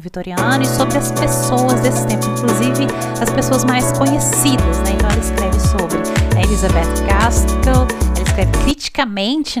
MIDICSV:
0, 0, Header, 1, 4, 480
1, 0, Start_track
1, 0, Key_signature, 2, "minor"
1, 0, Tempo, 526316
1, 346, Time_signature, 4, 2, 24, 8
1, 7946, End_track
2, 0, Start_track
2, 0, Title_t, "Grand piano"
2, 0, Program_c, 0, 0
2, 339, Note_on_c, 0, 47, 103
2, 344, Note_on_c, 0, 57, 90
2, 349, Note_on_c, 0, 62, 91
2, 355, Note_on_c, 0, 64, 89
2, 361, Note_on_c, 0, 66, 93
2, 365, Note_on_c, 0, 73, 113
2, 494, Control_c, 0, 64, 127
2, 635, Note_off_c, 0, 47, 0
2, 637, Note_off_c, 0, 57, 0
2, 640, Note_off_c, 0, 62, 0
2, 643, Note_off_c, 0, 64, 0
2, 646, Note_off_c, 0, 66, 0
2, 648, Note_off_c, 0, 73, 0
2, 711, Note_on_c, 0, 47, 71
2, 716, Note_on_c, 0, 57, 68
2, 721, Note_on_c, 0, 62, 64
2, 727, Note_on_c, 0, 64, 68
2, 732, Note_on_c, 0, 66, 64
2, 737, Note_on_c, 0, 71, 81
2, 997, Note_off_c, 0, 47, 0
2, 1000, Note_off_c, 0, 57, 0
2, 1002, Note_off_c, 0, 62, 0
2, 1005, Note_off_c, 0, 64, 0
2, 1008, Note_off_c, 0, 66, 0
2, 1010, Note_off_c, 0, 71, 0
2, 1057, Note_on_c, 0, 47, 80
2, 1063, Note_on_c, 0, 57, 72
2, 1068, Note_on_c, 0, 62, 76
2, 1074, Note_on_c, 0, 64, 75
2, 1078, Note_on_c, 0, 66, 74
2, 1083, Note_on_c, 0, 73, 90
2, 1455, Note_off_c, 0, 47, 0
2, 1458, Note_off_c, 0, 57, 0
2, 1460, Note_off_c, 0, 62, 0
2, 1463, Note_off_c, 0, 64, 0
2, 1465, Note_off_c, 0, 66, 0
2, 1468, Note_off_c, 0, 73, 0
2, 1539, Note_on_c, 0, 47, 82
2, 1544, Note_on_c, 0, 57, 77
2, 1550, Note_on_c, 0, 61, 61
2, 1555, Note_on_c, 0, 64, 75
2, 1560, Note_on_c, 0, 66, 74
2, 1565, Note_on_c, 0, 73, 88
2, 1607, Note_on_c, 0, 62, 74
2, 1611, Note_off_c, 0, 61, 0
2, 2128, Note_off_c, 0, 47, 0
2, 2130, Note_off_c, 0, 57, 0
2, 2136, Note_off_c, 0, 64, 0
2, 2138, Note_off_c, 0, 66, 0
2, 2141, Note_off_c, 0, 73, 0
2, 2162, Note_off_c, 0, 62, 0
2, 2258, Note_on_c, 0, 47, 99
2, 2264, Note_on_c, 0, 57, 93
2, 2269, Note_on_c, 0, 62, 92
2, 2274, Note_on_c, 0, 64, 96
2, 2279, Note_on_c, 0, 66, 98
2, 2283, Note_on_c, 0, 73, 113
2, 2555, Note_off_c, 0, 47, 0
2, 2558, Note_off_c, 0, 57, 0
2, 2560, Note_off_c, 0, 62, 0
2, 2562, Note_off_c, 0, 64, 0
2, 2565, Note_off_c, 0, 66, 0
2, 2567, Note_off_c, 0, 73, 0
2, 2631, Note_on_c, 0, 47, 78
2, 2635, Note_on_c, 0, 57, 70
2, 2640, Note_on_c, 0, 62, 68
2, 2647, Note_on_c, 0, 64, 69
2, 2652, Note_on_c, 0, 66, 65
2, 2658, Note_on_c, 0, 76, 82
2, 2917, Note_off_c, 0, 47, 0
2, 2919, Note_off_c, 0, 57, 0
2, 2922, Note_off_c, 0, 62, 0
2, 2925, Note_off_c, 0, 64, 0
2, 2928, Note_off_c, 0, 66, 0
2, 2931, Note_off_c, 0, 76, 0
2, 2978, Note_on_c, 0, 47, 88
2, 2983, Note_on_c, 0, 57, 78
2, 2989, Note_on_c, 0, 61, 62
2, 2994, Note_on_c, 0, 64, 79
2, 3000, Note_on_c, 0, 66, 77
2, 3005, Note_on_c, 0, 73, 96
2, 3046, Note_on_c, 0, 62, 78
2, 3050, Note_off_c, 0, 61, 0
2, 3375, Note_off_c, 0, 47, 0
2, 3378, Note_off_c, 0, 57, 0
2, 3383, Note_off_c, 0, 64, 0
2, 3386, Note_off_c, 0, 66, 0
2, 3389, Note_off_c, 0, 73, 0
2, 3409, Note_off_c, 0, 62, 0
2, 3457, Note_on_c, 0, 47, 80
2, 3463, Note_on_c, 0, 57, 77
2, 3467, Note_on_c, 0, 61, 61
2, 3470, Note_on_c, 0, 83, 70
2, 3472, Note_on_c, 0, 64, 76
2, 3477, Note_on_c, 0, 66, 74
2, 3482, Note_on_c, 0, 73, 92
2, 3524, Note_on_c, 0, 62, 74
2, 3529, Note_off_c, 0, 61, 0
2, 3691, Note_off_c, 0, 83, 0
2, 3709, Note_on_c, 0, 81, 78
2, 3855, Note_off_c, 0, 47, 0
2, 3857, Note_off_c, 0, 57, 0
2, 3862, Note_off_c, 0, 64, 0
2, 3865, Note_off_c, 0, 66, 0
2, 3868, Note_off_c, 0, 73, 0
2, 3888, Note_off_c, 0, 62, 0
2, 3931, Note_off_c, 0, 81, 0
2, 3937, Note_on_c, 0, 47, 80
2, 3942, Note_on_c, 0, 57, 72
2, 3948, Note_on_c, 0, 62, 72
2, 3951, Note_on_c, 0, 78, 74
2, 3953, Note_on_c, 0, 64, 74
2, 3959, Note_on_c, 0, 66, 75
2, 3964, Note_on_c, 0, 76, 88
2, 4138, Note_off_c, 0, 47, 0
2, 4141, Note_off_c, 0, 57, 0
2, 4143, Note_off_c, 0, 62, 0
2, 4146, Note_off_c, 0, 64, 0
2, 4149, Note_off_c, 0, 66, 0
2, 4151, Note_off_c, 0, 76, 0
2, 4171, Note_off_c, 0, 78, 0
2, 4178, Note_on_c, 0, 57, 114
2, 4185, Note_on_c, 0, 62, 102
2, 4191, Note_on_c, 0, 64, 101
2, 4196, Control_c, 0, 64, 0
2, 4199, Note_on_c, 0, 66, 102
2, 4206, Note_on_c, 0, 73, 120
2, 4350, Control_c, 0, 64, 127
2, 4955, Note_off_c, 0, 57, 0
2, 4958, Note_off_c, 0, 62, 0
2, 4961, Note_off_c, 0, 64, 0
2, 4965, Note_off_c, 0, 66, 0
2, 4968, Note_off_c, 0, 73, 0
2, 5380, Note_on_c, 0, 57, 89
2, 5386, Note_on_c, 0, 62, 82
2, 5393, Note_on_c, 0, 64, 76
2, 5400, Note_on_c, 0, 66, 80
2, 5406, Note_on_c, 0, 73, 96
2, 5968, Note_off_c, 0, 57, 0
2, 5971, Note_off_c, 0, 62, 0
2, 5975, Note_off_c, 0, 64, 0
2, 5978, Note_off_c, 0, 66, 0
2, 5981, Note_off_c, 0, 73, 0
2, 6099, Note_on_c, 0, 57, 115
2, 6105, Note_on_c, 0, 62, 106
2, 6112, Note_on_c, 0, 64, 101
2, 6118, Note_on_c, 0, 66, 101
2, 6126, Note_on_c, 0, 71, 122
2, 6395, Note_off_c, 0, 57, 0
2, 6398, Note_off_c, 0, 62, 0
2, 6401, Note_off_c, 0, 64, 0
2, 6405, Note_off_c, 0, 66, 0
2, 6408, Note_off_c, 0, 71, 0
2, 6472, Note_on_c, 0, 57, 92
2, 6479, Note_on_c, 0, 62, 82
2, 6485, Note_on_c, 0, 64, 84
2, 6493, Note_on_c, 0, 66, 82
2, 6499, Note_on_c, 0, 73, 96
2, 7238, Note_off_c, 0, 57, 0
2, 7241, Note_off_c, 0, 62, 0
2, 7244, Note_off_c, 0, 64, 0
2, 7248, Note_off_c, 0, 66, 0
2, 7251, Note_off_c, 0, 73, 0
2, 7553, Note_on_c, 0, 76, 82
2, 7778, Note_on_c, 0, 57, 94
2, 7785, Note_on_c, 0, 62, 85
2, 7791, Note_on_c, 0, 64, 87
2, 7797, Note_on_c, 0, 66, 85
2, 7804, Note_on_c, 0, 73, 99
2, 7946, Note_off_c, 0, 57, 0
2, 7946, Note_off_c, 0, 62, 0
2, 7946, Note_off_c, 0, 64, 0
2, 7946, Note_off_c, 0, 66, 0
2, 7946, Note_off_c, 0, 73, 0
2, 7946, Note_off_c, 0, 76, 0
2, 7946, End_track
3, 0, Start_track
3, 0, Title_t, "Log drum bass"
3, 0, Program_c, 1, 39
3, 4186, Note_on_c, 1, 35, 109
3, 4526, Note_off_c, 1, 35, 0
3, 4559, Note_on_c, 1, 33, 90
3, 4797, Note_on_c, 1, 35, 96
3, 4811, Note_off_c, 1, 33, 0
3, 5017, Note_off_c, 1, 35, 0
3, 5040, Note_on_c, 1, 35, 88
3, 5138, Note_off_c, 1, 35, 0
3, 5867, Note_on_c, 1, 33, 92
3, 6086, Note_off_c, 1, 33, 0
3, 6106, Note_on_c, 1, 35, 111
3, 6446, Note_off_c, 1, 35, 0
3, 6477, Note_on_c, 1, 35, 89
3, 6697, Note_off_c, 1, 35, 0
3, 6717, Note_on_c, 1, 35, 97
3, 6937, Note_off_c, 1, 35, 0
3, 6956, Note_on_c, 1, 33, 87
3, 7177, Note_off_c, 1, 33, 0
3, 7305, Note_on_c, 1, 35, 102
3, 7525, Note_off_c, 1, 35, 0
3, 7677, Note_on_c, 1, 33, 90
3, 7776, Note_off_c, 1, 33, 0
3, 7785, Note_on_c, 1, 30, 90
3, 7946, Note_off_c, 1, 30, 0
3, 7946, End_track
4, 0, Start_track
4, 0, Title_t, "Drums"
4, 345, Note_on_c, 9, 67, 70
4, 345, Note_on_c, 9, 82, 71
4, 436, Note_off_c, 9, 67, 0
4, 436, Note_off_c, 9, 82, 0
4, 472, Note_on_c, 9, 82, 58
4, 563, Note_off_c, 9, 82, 0
4, 587, Note_on_c, 9, 82, 87
4, 679, Note_off_c, 9, 82, 0
4, 714, Note_on_c, 9, 82, 57
4, 726, Note_on_c, 9, 67, 69
4, 805, Note_off_c, 9, 82, 0
4, 817, Note_off_c, 9, 67, 0
4, 824, Note_on_c, 9, 77, 69
4, 826, Note_on_c, 9, 82, 61
4, 915, Note_off_c, 9, 77, 0
4, 917, Note_off_c, 9, 82, 0
4, 954, Note_on_c, 9, 82, 49
4, 1046, Note_off_c, 9, 82, 0
4, 1063, Note_on_c, 9, 82, 82
4, 1064, Note_on_c, 9, 67, 64
4, 1154, Note_off_c, 9, 82, 0
4, 1155, Note_off_c, 9, 67, 0
4, 1199, Note_on_c, 9, 82, 53
4, 1290, Note_off_c, 9, 82, 0
4, 1303, Note_on_c, 9, 82, 74
4, 1310, Note_on_c, 9, 67, 58
4, 1394, Note_off_c, 9, 82, 0
4, 1401, Note_off_c, 9, 67, 0
4, 1438, Note_on_c, 9, 82, 61
4, 1530, Note_off_c, 9, 82, 0
4, 1544, Note_on_c, 9, 82, 82
4, 1635, Note_off_c, 9, 82, 0
4, 1677, Note_on_c, 9, 82, 53
4, 1768, Note_off_c, 9, 82, 0
4, 1786, Note_on_c, 9, 82, 69
4, 1787, Note_on_c, 9, 77, 74
4, 1877, Note_off_c, 9, 82, 0
4, 1878, Note_off_c, 9, 77, 0
4, 1913, Note_on_c, 9, 82, 55
4, 2004, Note_off_c, 9, 82, 0
4, 2026, Note_on_c, 9, 82, 88
4, 2031, Note_on_c, 9, 67, 75
4, 2117, Note_off_c, 9, 82, 0
4, 2122, Note_off_c, 9, 67, 0
4, 2157, Note_on_c, 9, 82, 51
4, 2248, Note_off_c, 9, 82, 0
4, 2265, Note_on_c, 9, 67, 72
4, 2266, Note_on_c, 9, 82, 71
4, 2356, Note_off_c, 9, 67, 0
4, 2357, Note_off_c, 9, 82, 0
4, 2393, Note_on_c, 9, 82, 57
4, 2484, Note_off_c, 9, 82, 0
4, 2510, Note_on_c, 9, 82, 89
4, 2601, Note_off_c, 9, 82, 0
4, 2636, Note_on_c, 9, 82, 56
4, 2640, Note_on_c, 9, 37, 93
4, 2648, Note_on_c, 9, 67, 69
4, 2727, Note_off_c, 9, 82, 0
4, 2731, Note_off_c, 9, 37, 0
4, 2739, Note_off_c, 9, 67, 0
4, 2746, Note_on_c, 9, 77, 69
4, 2750, Note_on_c, 9, 82, 62
4, 2837, Note_off_c, 9, 77, 0
4, 2841, Note_off_c, 9, 82, 0
4, 2877, Note_on_c, 9, 82, 50
4, 2968, Note_off_c, 9, 82, 0
4, 2985, Note_on_c, 9, 82, 82
4, 2986, Note_on_c, 9, 67, 66
4, 2987, Note_on_c, 9, 37, 83
4, 3076, Note_off_c, 9, 82, 0
4, 3077, Note_off_c, 9, 67, 0
4, 3078, Note_off_c, 9, 37, 0
4, 3120, Note_on_c, 9, 82, 52
4, 3211, Note_off_c, 9, 82, 0
4, 3221, Note_on_c, 9, 82, 77
4, 3231, Note_on_c, 9, 67, 57
4, 3313, Note_off_c, 9, 82, 0
4, 3322, Note_off_c, 9, 67, 0
4, 3359, Note_on_c, 9, 82, 57
4, 3360, Note_on_c, 9, 37, 94
4, 3450, Note_off_c, 9, 82, 0
4, 3452, Note_off_c, 9, 37, 0
4, 3465, Note_on_c, 9, 82, 85
4, 3556, Note_off_c, 9, 82, 0
4, 3598, Note_on_c, 9, 82, 52
4, 3689, Note_off_c, 9, 82, 0
4, 3706, Note_on_c, 9, 82, 66
4, 3710, Note_on_c, 9, 77, 77
4, 3797, Note_off_c, 9, 82, 0
4, 3801, Note_off_c, 9, 77, 0
4, 3835, Note_on_c, 9, 82, 57
4, 3926, Note_off_c, 9, 82, 0
4, 3947, Note_on_c, 9, 37, 96
4, 3948, Note_on_c, 9, 82, 96
4, 3953, Note_on_c, 9, 67, 76
4, 4038, Note_off_c, 9, 37, 0
4, 4039, Note_off_c, 9, 82, 0
4, 4044, Note_off_c, 9, 67, 0
4, 4078, Note_on_c, 9, 82, 57
4, 4169, Note_off_c, 9, 82, 0
4, 4186, Note_on_c, 9, 36, 112
4, 4187, Note_on_c, 9, 67, 80
4, 4187, Note_on_c, 9, 82, 76
4, 4278, Note_off_c, 9, 36, 0
4, 4278, Note_off_c, 9, 82, 0
4, 4279, Note_off_c, 9, 67, 0
4, 4314, Note_on_c, 9, 82, 60
4, 4406, Note_off_c, 9, 82, 0
4, 4428, Note_on_c, 9, 82, 99
4, 4520, Note_off_c, 9, 82, 0
4, 4555, Note_on_c, 9, 82, 61
4, 4559, Note_on_c, 9, 37, 99
4, 4567, Note_on_c, 9, 67, 74
4, 4646, Note_off_c, 9, 82, 0
4, 4650, Note_off_c, 9, 37, 0
4, 4659, Note_off_c, 9, 67, 0
4, 4664, Note_on_c, 9, 39, 94
4, 4665, Note_on_c, 9, 36, 93
4, 4666, Note_on_c, 9, 77, 75
4, 4668, Note_on_c, 9, 82, 70
4, 4755, Note_off_c, 9, 39, 0
4, 4757, Note_off_c, 9, 36, 0
4, 4757, Note_off_c, 9, 77, 0
4, 4759, Note_off_c, 9, 82, 0
4, 4795, Note_on_c, 9, 82, 55
4, 4886, Note_off_c, 9, 82, 0
4, 4904, Note_on_c, 9, 82, 84
4, 4905, Note_on_c, 9, 37, 91
4, 4906, Note_on_c, 9, 67, 75
4, 4995, Note_off_c, 9, 82, 0
4, 4997, Note_off_c, 9, 37, 0
4, 4997, Note_off_c, 9, 67, 0
4, 5040, Note_on_c, 9, 82, 56
4, 5131, Note_off_c, 9, 82, 0
4, 5141, Note_on_c, 9, 82, 81
4, 5147, Note_on_c, 9, 36, 117
4, 5149, Note_on_c, 9, 67, 64
4, 5232, Note_off_c, 9, 82, 0
4, 5239, Note_off_c, 9, 36, 0
4, 5241, Note_off_c, 9, 67, 0
4, 5279, Note_on_c, 9, 82, 61
4, 5280, Note_on_c, 9, 37, 98
4, 5370, Note_off_c, 9, 82, 0
4, 5371, Note_off_c, 9, 37, 0
4, 5383, Note_on_c, 9, 82, 92
4, 5474, Note_off_c, 9, 82, 0
4, 5518, Note_on_c, 9, 82, 57
4, 5609, Note_off_c, 9, 82, 0
4, 5626, Note_on_c, 9, 36, 94
4, 5627, Note_on_c, 9, 82, 73
4, 5628, Note_on_c, 9, 39, 93
4, 5717, Note_off_c, 9, 36, 0
4, 5718, Note_off_c, 9, 82, 0
4, 5719, Note_off_c, 9, 39, 0
4, 5756, Note_on_c, 9, 82, 60
4, 5760, Note_on_c, 9, 37, 101
4, 5761, Note_on_c, 9, 45, 109
4, 5847, Note_off_c, 9, 82, 0
4, 5851, Note_off_c, 9, 37, 0
4, 5852, Note_off_c, 9, 45, 0
4, 5867, Note_on_c, 9, 37, 105
4, 5868, Note_on_c, 9, 46, 82
4, 5868, Note_on_c, 9, 82, 99
4, 5871, Note_on_c, 9, 67, 83
4, 5958, Note_off_c, 9, 37, 0
4, 5959, Note_off_c, 9, 46, 0
4, 5959, Note_off_c, 9, 82, 0
4, 5963, Note_off_c, 9, 67, 0
4, 5998, Note_on_c, 9, 82, 61
4, 6089, Note_off_c, 9, 82, 0
4, 6105, Note_on_c, 9, 67, 75
4, 6106, Note_on_c, 9, 36, 121
4, 6106, Note_on_c, 9, 82, 75
4, 6196, Note_off_c, 9, 67, 0
4, 6197, Note_off_c, 9, 36, 0
4, 6197, Note_off_c, 9, 82, 0
4, 6232, Note_on_c, 9, 82, 64
4, 6324, Note_off_c, 9, 82, 0
4, 6348, Note_on_c, 9, 82, 97
4, 6439, Note_off_c, 9, 82, 0
4, 6474, Note_on_c, 9, 82, 63
4, 6479, Note_on_c, 9, 37, 99
4, 6485, Note_on_c, 9, 67, 73
4, 6566, Note_off_c, 9, 82, 0
4, 6570, Note_off_c, 9, 37, 0
4, 6576, Note_off_c, 9, 67, 0
4, 6582, Note_on_c, 9, 39, 96
4, 6583, Note_on_c, 9, 77, 76
4, 6585, Note_on_c, 9, 36, 95
4, 6586, Note_on_c, 9, 82, 71
4, 6673, Note_off_c, 9, 39, 0
4, 6674, Note_off_c, 9, 77, 0
4, 6676, Note_off_c, 9, 36, 0
4, 6677, Note_off_c, 9, 82, 0
4, 6715, Note_on_c, 9, 82, 56
4, 6806, Note_off_c, 9, 82, 0
4, 6823, Note_on_c, 9, 82, 85
4, 6824, Note_on_c, 9, 67, 72
4, 6915, Note_off_c, 9, 67, 0
4, 6915, Note_off_c, 9, 82, 0
4, 6960, Note_on_c, 9, 82, 57
4, 7051, Note_off_c, 9, 82, 0
4, 7062, Note_on_c, 9, 82, 83
4, 7067, Note_on_c, 9, 36, 114
4, 7067, Note_on_c, 9, 67, 61
4, 7153, Note_off_c, 9, 82, 0
4, 7158, Note_off_c, 9, 67, 0
4, 7159, Note_off_c, 9, 36, 0
4, 7200, Note_on_c, 9, 82, 66
4, 7201, Note_on_c, 9, 37, 103
4, 7291, Note_off_c, 9, 82, 0
4, 7292, Note_off_c, 9, 37, 0
4, 7305, Note_on_c, 9, 82, 91
4, 7396, Note_off_c, 9, 82, 0
4, 7438, Note_on_c, 9, 82, 55
4, 7529, Note_off_c, 9, 82, 0
4, 7546, Note_on_c, 9, 36, 96
4, 7547, Note_on_c, 9, 82, 71
4, 7548, Note_on_c, 9, 39, 92
4, 7637, Note_off_c, 9, 36, 0
4, 7638, Note_off_c, 9, 82, 0
4, 7639, Note_off_c, 9, 39, 0
4, 7676, Note_on_c, 9, 82, 62
4, 7680, Note_on_c, 9, 45, 108
4, 7767, Note_off_c, 9, 82, 0
4, 7772, Note_off_c, 9, 45, 0
4, 7786, Note_on_c, 9, 37, 101
4, 7787, Note_on_c, 9, 46, 84
4, 7787, Note_on_c, 9, 82, 97
4, 7792, Note_on_c, 9, 67, 86
4, 7877, Note_off_c, 9, 37, 0
4, 7878, Note_off_c, 9, 46, 0
4, 7878, Note_off_c, 9, 82, 0
4, 7883, Note_off_c, 9, 67, 0
4, 7917, Note_on_c, 9, 82, 59
4, 7946, Note_off_c, 9, 82, 0
4, 7946, End_track
0, 0, End_of_file